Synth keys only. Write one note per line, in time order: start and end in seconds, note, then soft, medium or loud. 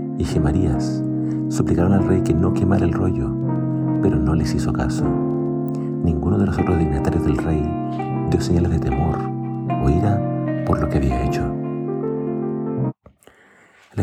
0.00 0.15 D3 medium
0.00 0.16 A3 medium
0.00 0.17 C4 medium
0.00 0.18 F4 medium
0.30 0.67 C3 medium
0.30 0.68 G3 medium
0.35 0.69 A#3 medium
0.35 0.70 D#4 medium
0.69 1.85 C3 medium
0.69 1.87 G3 medium
0.74 1.89 A#3 medium
0.74 1.91 D#4 medium
1.86 3.26 C3 medium
1.86 3.27 G3 medium
1.90 3.28 A#3 medium
1.90 1.99 D#4 medium
1.99 3.33 E4 loud
3.42 3.79 C3 medium
3.42 3.80 F3 medium
3.47 3.81 A#3 medium
3.47 3.82 D#4 medium
3.82 5.00 C3 medium
3.82 5.01 F3 medium
3.86 5.02 A#3 medium
3.86 5.03 D#4 medium
4.98 6.38 D3 medium
4.98 6.39 A3 medium
5.03 6.40 C4 medium
5.03 6.41 F4 loud
6.54 6.90 C3 medium
6.54 6.91 G3 medium
6.58 6.93 A#3 medium
6.58 6.94 D#4 medium
6.93 8.08 C3 medium
6.93 8.10 G3 medium
6.98 8.13 A#3 medium
6.98 8.15 D#4 medium
8.09 9.49 C3 medium
8.09 9.51 G3 medium
8.14 9.52 A#3 medium
8.14 9.53 E4 medium
9.66 10.02 C3 medium
9.66 10.03 F3 medium
9.70 10.04 A#3 medium
9.70 10.05 D#4 medium
10.05 11.23 C3 medium
10.05 11.24 F3 medium
10.09 11.25 A#3 medium
10.09 11.26 D5 medium
11.22 12.61 D3 medium
11.22 11.63 A3 medium
11.26 11.64 C4 medium
11.26 11.63 F4 medium
11.64 11.87 A3 medium
11.64 11.87 F4 medium
11.88 12.02 G4 medium
12.03 12.26 C4 medium
12.03 12.26 A4 medium
12.27 12.41 A3 medium
12.27 12.41 F4 medium
12.42 12.65 G4 medium
12.66 12.93 C4 medium
12.66 12.93 A4 medium
12.77 12.93 C3 medium
12.77 12.93 G3 medium
12.82 12.93 A#3 medium
12.82 12.93 D#4 medium